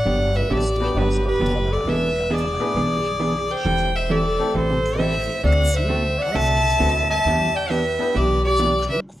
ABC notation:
X:1
M:4/4
L:1/8
Q:"Swing" 1/4=134
K:Em
V:1 name="Fiddle"
f e d2 B B2 d | e2 d4- d g- | g e d2 c2 e2 | f e2 f a3 a- |
a g e2 d d2 e |]
V:2 name="Clarinet"
d B G2 G G2 A | B2 ^G4- G c- | c c A2 A2 c2 | d c2 d e3 e- |
e d B2 G G2 B |]
V:3 name="Upright piano"
z3 [B,DFGB]3 z2 | z3 [B,DE^GB] z4 | z3 [A,CEGA] z4 | z6 [CDEFB] z |
z3 [B,DEGB] z4 |]
V:4 name="Hollow-body jazz guitar"
[D,F,B,DG] z [D,F,B,DG] z [D,F,B,DG] z [D,F,B,DG] z | [E,B,D^G] z [E,B,DG] z [E,B,DG] z [E,B,DG] z | [E,G,CEA] z [E,G,CEA] z [E,G,CEA] z [E,G,CEA] z | [D,A,CFA] z [D,A,CFA] z [D,A,CFA] z [D,A,CFA] z |
[E,B,DG] z [E,B,DG] z [E,B,DG] z [E,B,DG] z |]
V:5 name="Upright bass" clef=bass
G,,,2 A,,,2 G,,,2 F,,,2 | E,,,4 B,,,4 | E,,,4 A,,,4 | D,,4 C,,2 D,,2 |
E,,4 B,,,4 |]